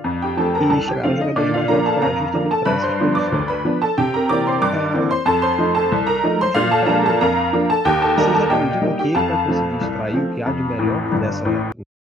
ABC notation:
X:1
M:2/4
L:1/16
Q:1/4=92
K:Fmix
V:1 name="Honky-tonk piano"
[Fdf] [Gg] [Aa] [Bb] [Aa] [Gg] [Ff] [Ee] | [Dd] [Ff] [Bb] [Aa] [Bfb]3 [Aa] | [=B=b] [cc']2 [dd']2 [Bb]2 [Aa] | [Gg] [Bb] [dd'] [cc'] [dd']3 [cc'] |
[Aa] [cc']2 [Aa]2 [Bb]2 [cc'] | [Ff] [Aa] [Bb] [Aa] [Bfb]3 [Aa] | [Gg] [Aa] [Bb] [Aa] [Geg]3 [Gg] | [Afa]8- |
[Afa]4 z4 |]
V:2 name="Honky-tonk piano" clef=bass
F,,2 [F,A,C]2 C,,2 [F,A,C]2 | B,,2 [F,B,D]2 F,,2 [F,B,D]2 | G,,2 [F,=B,D]2 D,,2 [F,B,D]2 | C,2 [=E,B,C]2 G,,2 [E,B,C]2 |
F,,2 [F,A,E]2 C,,2 [F,A,E]2 | B,,2 [F,B,D]2 F,,2 [F,B,D]2 | E,,2 [G,B,E]2 B,,2 [G,B,E]2 | F,,2 [F,A,C]2 C,,2 [F,A,C]2 |
F,,2 [A,,,A,,]2 [G,,,G,,]2 [A,,,A,,]2 |]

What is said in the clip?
e chegaram jogadores mais novos para justamente para essas posições. Uh, o Jean Paulo, vocês acreditam que ele vai conseguir extrair o que há de melhor nessa,